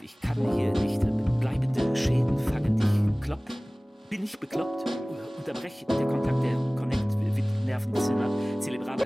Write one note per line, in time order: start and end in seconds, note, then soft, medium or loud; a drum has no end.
0.24 0.49 A#2 medium
0.37 1.74 G#3 soft
0.37 1.77 C4 soft
0.44 1.79 D4 soft
0.44 1.80 F4 soft
0.51 0.71 G2 medium
0.74 1.01 G#2 medium
0.74 brush sweep soft
0.74 snare soft
1.02 1.26 A2 medium
1.26 1.51 A#2 medium
1.53 1.73 C3 medium
1.75 2.04 C#3 medium
1.75 5.86 G#3 soft
1.75 5.87 B3 soft
1.75 4.50 C#4 soft
1.75 brush sweep soft
1.75 snare soft
1.80 4.52 E4 soft
2.05 2.28 B2 medium
2.28 2.36 C#3 medium
2.47 2.64 D3 medium
2.64 2.82 A2 medium
2.80 3.06 G#2 medium
2.80 brush sweep soft
2.80 snare soft
3.07 3.30 C#2 medium
3.49 snare soft
3.83 brush sweep soft
4.52 5.88 C#4 soft
4.52 5.88 E4 soft
4.52 5.90 F#4 soft
4.86 brush sweep soft
4.86 snare soft
5.54 snare soft
5.88 6.23 C#3 medium
5.88 7.91 G#3 soft
5.88 7.93 B3 soft
5.88 7.95 E4 soft
5.88 7.95 C#5 soft
5.88 brush sweep soft
5.88 snare soft
6.24 6.88 C3 medium
6.92 8.61 G#2 medium
6.92 brush sweep soft
6.92 snare soft
7.93 9.04 G#3 soft
7.93 9.04 B3 soft
7.93 9.04 D4 soft
7.93 brush sweep soft
7.93 snare soft
7.97 9.04 F#4 soft
8.98 9.04 G#4 soft
8.98 brush sweep soft
8.98 snare soft